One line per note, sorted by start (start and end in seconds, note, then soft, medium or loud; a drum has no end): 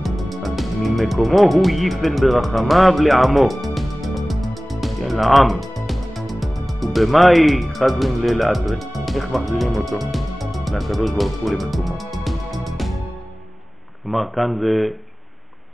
0.00 10.63 A4 medium
0.05 0.16 C#2 loud
0.05 0.17 F#3 loud
0.05 0.82 F#3 medium
0.05 0.82 C#4 medium
0.05 0.82 E4 medium
0.05 0.82 A4 loud
0.05 2.16 E5 medium
0.05 4.26 F#5 medium
0.05 2.16 C#6 medium
0.05 kick loud
0.05 closed hi-hat medium
0.19 0.29 G#1 medium
0.19 0.24 F#3 medium
0.19 closed hi-hat soft
0.32 0.41 C#4 medium
0.32 closed hi-hat medium
0.45 0.56 C#2 medium
0.45 0.54 C#4 loud
0.45 closed hi-hat soft
0.58 0.69 G#1 loud
0.58 0.68 F#3 medium
0.58 kick loud
0.58 snare loud
0.58 closed hi-hat medium
0.72 0.81 F#3 medium
0.72 closed hi-hat soft
0.85 0.95 C#2 medium
0.85 2.15 F#3 medium
0.85 0.94 C#4 loud
0.85 2.15 C#4 medium
0.85 2.15 E4 medium
0.85 2.15 A4 medium
0.85 closed hi-hat soft
0.98 1.09 C#2 medium
0.98 1.10 F#3 medium
0.98 closed hi-hat soft
1.11 1.22 C#2 loud
1.11 1.24 F#3 loud
1.11 kick loud
1.11 closed hi-hat medium
1.25 1.35 C#2 medium
1.25 1.30 F#3 medium
1.25 closed hi-hat soft
1.38 1.47 C#4 medium
1.38 closed hi-hat medium
1.51 1.62 C#2 medium
1.51 1.60 C#4 loud
1.51 closed hi-hat soft
1.64 1.75 C#2 loud
1.64 1.74 F#3 medium
1.64 kick loud
1.64 snare loud
1.64 closed hi-hat medium
1.78 1.87 F#3 medium
1.78 closed hi-hat soft
1.91 2.02 G#1 medium
1.91 2.00 C#4 loud
1.91 closed hi-hat medium
2.04 2.15 C#2 medium
2.04 2.17 F#3 medium
2.04 closed hi-hat soft
2.18 2.28 D2 loud
2.18 2.30 D3 loud
2.18 2.94 F#3 medium
2.18 2.94 A3 medium
2.18 2.94 D4 medium
2.18 2.94 A4 loud
2.18 4.28 D5 medium
2.18 4.28 D6 medium
2.18 kick loud
2.18 closed hi-hat medium
2.31 2.41 D1 medium
2.31 2.36 D3 medium
2.31 closed hi-hat soft
2.44 2.53 A3 medium
2.44 kick medium
2.44 closed hi-hat medium
2.57 2.68 D2 medium
2.57 2.67 A3 loud
2.57 closed hi-hat soft
2.71 2.81 D1 loud
2.71 2.80 D3 medium
2.71 kick loud
2.71 snare loud
2.71 closed hi-hat medium
2.84 2.93 D3 medium
2.84 closed hi-hat soft
2.97 3.08 D2 medium
2.97 4.01 F#3 medium
2.97 3.06 A3 loud
2.97 4.01 A3 medium
2.97 4.01 D4 medium
2.97 4.01 A4 medium
2.97 closed hi-hat soft
3.10 3.21 D2 medium
3.10 3.23 D3 medium
3.10 closed hi-hat soft
3.24 3.34 D2 loud
3.24 3.36 D3 loud
3.24 kick loud
3.24 closed hi-hat medium
3.37 3.48 D2 medium
3.37 3.43 D3 medium
3.37 closed hi-hat soft
3.50 3.60 A3 medium
3.50 closed hi-hat medium
3.64 3.74 D2 medium
3.64 3.73 A3 loud
3.64 closed hi-hat soft
3.77 3.87 D2 loud
3.77 3.86 D3 medium
3.77 kick loud
3.77 snare loud
3.77 closed hi-hat medium
3.90 3.99 D3 medium
3.90 closed hi-hat soft
4.03 4.14 D1 medium
4.03 4.27 F#3 medium
4.03 4.13 A3 loud
4.03 4.27 A3 medium
4.03 4.27 D4 medium
4.03 4.27 B4 medium
4.03 closed hi-hat medium
4.17 4.27 D2 medium
4.17 4.29 D3 medium
4.17 closed hi-hat soft
4.30 4.41 A1 loud
4.30 4.42 A3 loud
4.30 6.40 B4 medium
4.30 6.40 E5 medium
4.30 6.40 B5 medium
4.30 kick loud
4.30 closed hi-hat medium
4.43 4.54 A2 medium
4.43 4.49 A3 medium
4.43 closed hi-hat soft
4.56 4.66 E4 medium
4.56 closed hi-hat medium
4.70 4.80 A1 medium
4.70 4.79 C#4 medium
4.70 closed hi-hat soft
4.83 4.94 A2 loud
4.83 4.92 A3 medium
4.83 kick loud
4.83 snare loud
4.83 closed hi-hat medium
4.96 5.06 A3 medium
4.96 closed hi-hat soft
5.10 5.20 A1 medium
5.10 5.19 E4 loud
5.10 closed hi-hat soft
5.23 5.33 A1 medium
5.23 5.35 A3 medium
5.23 closed hi-hat soft
5.36 5.47 A1 loud
5.36 5.48 A3 loud
5.36 kick loud
5.36 closed hi-hat medium
5.49 5.60 A1 medium
5.49 5.55 A3 medium
5.49 closed hi-hat soft
5.63 5.72 E4 medium
5.63 closed hi-hat medium
5.76 5.87 A1 medium
5.76 5.85 C#4 medium
5.76 closed hi-hat soft
5.89 6.00 A1 loud
5.89 5.98 A3 medium
5.89 kick loud
5.89 snare loud
5.89 closed hi-hat medium
6.03 6.12 A3 medium
6.03 closed hi-hat soft
6.16 6.26 A2 medium
6.16 6.25 E4 loud
6.16 closed hi-hat medium
6.29 6.40 A1 medium
6.29 6.42 A3 medium
6.29 closed hi-hat soft
6.42 6.53 D2 loud
6.42 6.55 D3 loud
6.42 8.53 D5 medium
6.42 11.69 F#5 medium
6.42 8.53 D6 medium
6.42 kick loud
6.42 closed hi-hat medium
6.56 6.66 D1 medium
6.56 6.61 D3 medium
6.56 closed hi-hat soft
6.69 6.78 A3 medium
6.69 kick medium
6.69 closed hi-hat medium
6.82 6.93 D2 medium
6.82 6.91 F#3 medium
6.82 closed hi-hat soft
6.95 7.06 D1 loud
6.95 7.05 D3 medium
6.95 kick loud
6.95 snare loud
6.95 closed hi-hat medium
7.09 7.18 D3 medium
7.09 closed hi-hat soft
7.22 7.33 D2 medium
7.22 7.31 A3 loud
7.22 closed hi-hat soft
7.35 7.46 D2 medium
7.35 7.47 D3 medium
7.35 closed hi-hat soft
7.49 7.59 D2 loud
7.49 7.61 D3 loud
7.49 kick loud
7.49 closed hi-hat medium
7.62 7.72 D2 medium
7.62 7.67 D3 medium
7.62 closed hi-hat soft
7.75 7.84 A3 medium
7.75 closed hi-hat medium
7.88 7.99 D2 medium
7.88 7.98 F#3 medium
7.88 closed hi-hat soft
8.02 8.12 D2 loud
8.02 8.11 D3 medium
8.02 kick loud
8.02 snare loud
8.02 closed hi-hat medium
8.15 8.24 D3 medium
8.15 closed hi-hat soft
8.28 8.39 D1 medium
8.28 8.37 A3 loud
8.28 closed hi-hat medium
8.42 8.52 D2 medium
8.42 8.54 D3 medium
8.42 closed hi-hat soft
8.55 8.65 C#2 loud
8.55 8.67 F#3 loud
8.55 10.65 E5 medium
8.55 10.65 C#6 medium
8.55 kick loud
8.55 closed hi-hat medium
8.68 8.79 G#1 medium
8.68 8.74 F#3 medium
8.68 closed hi-hat soft
8.81 8.91 C#4 medium
8.81 closed hi-hat medium
8.95 9.05 C#2 medium
8.95 9.04 A3 medium
8.95 closed hi-hat soft
9.08 9.18 G#1 loud
9.08 9.17 F#3 medium
9.08 kick loud
9.08 snare loud
9.08 closed hi-hat medium
9.21 9.30 F#3 medium
9.21 closed hi-hat soft
9.34 9.45 C#2 loud
9.34 9.44 C#4 loud
9.34 closed hi-hat soft
9.48 9.58 C#2 medium
9.48 9.60 F#3 medium
9.48 closed hi-hat soft
9.61 9.72 C#2 loud
9.61 9.73 F#3 loud
9.61 kick loud
9.61 closed hi-hat medium
9.74 9.85 C#2 medium
9.74 9.80 F#3 medium
9.74 closed hi-hat soft
9.88 9.97 C#4 medium
9.88 closed hi-hat medium
10.01 10.11 C#2 medium
10.01 10.10 A3 medium
10.01 closed hi-hat soft
10.14 10.25 C#2 loud
10.14 10.23 F#3 medium
10.14 kick loud
10.14 snare loud
10.14 closed hi-hat medium
10.27 10.37 F#3 medium
10.27 closed hi-hat soft
10.41 10.51 G#1 medium
10.41 10.50 C#4 loud
10.41 closed hi-hat medium
10.54 10.64 C#2 medium
10.54 10.67 F#3 medium
10.54 closed hi-hat soft
10.67 10.78 D2 loud
10.67 10.79 D3 loud
10.67 11.72 A4 medium
10.67 11.72 D5 medium
10.67 11.72 D6 medium
10.67 kick loud
10.67 closed hi-hat loud
10.80 10.91 D1 medium
10.80 10.86 D3 medium
10.80 snare soft
10.80 closed hi-hat soft
10.94 11.03 A3 medium
10.94 kick medium
10.94 closed hi-hat medium
11.07 11.18 D2 medium
11.07 11.16 F#3 medium
11.07 closed hi-hat soft
11.20 11.31 D1 loud
11.20 11.29 D3 medium
11.20 kick loud
11.20 snare loud
11.20 closed hi-hat loud
11.34 11.43 D3 medium
11.34 closed hi-hat soft
11.47 11.57 D2 medium
11.47 11.56 A3 loud
11.47 closed hi-hat soft
11.60 11.71 D2 medium
11.60 11.73 D3 medium
11.60 closed hi-hat soft
11.73 11.84 E1 loud
11.73 11.85 E3 loud
11.73 12.79 B4 medium
11.73 12.79 E5 medium
11.73 12.78 G#5 medium
11.73 12.78 C#6 medium
11.73 kick loud
11.73 closed hi-hat medium
11.87 11.97 E1 medium
11.87 11.92 E3 medium
11.87 closed hi-hat soft
12.00 12.05 G#3 medium
12.00 closed hi-hat medium
12.13 12.24 E1 medium
12.13 12.22 F#3 medium
12.13 closed hi-hat soft
12.26 12.37 E2 loud
12.26 12.36 E3 medium
12.26 kick loud
12.26 snare loud
12.26 closed hi-hat medium
12.40 12.49 F#3 medium
12.40 closed hi-hat soft
12.53 12.64 B1 medium
12.53 12.59 E3 medium
12.53 closed hi-hat medium
12.66 12.77 E1 medium
12.66 12.75 E3 medium
12.66 closed hi-hat soft
12.80 13.04 F#1 loud
12.80 13.04 F#3 medium
12.80 13.04 F#4 medium
12.80 13.04 C#5 medium
12.80 13.04 G#5 medium
12.80 13.04 A5 medium
12.80 snare loud
12.80 floor tom loud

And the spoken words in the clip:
אז ממקומו הוא ייפן ברחמיו לעמו, כן, לעם. ובמאי חזרין ללאטרה, איך מחזירים אותו לקדוש ברוך הוא למקומו? כלומר, כאן זה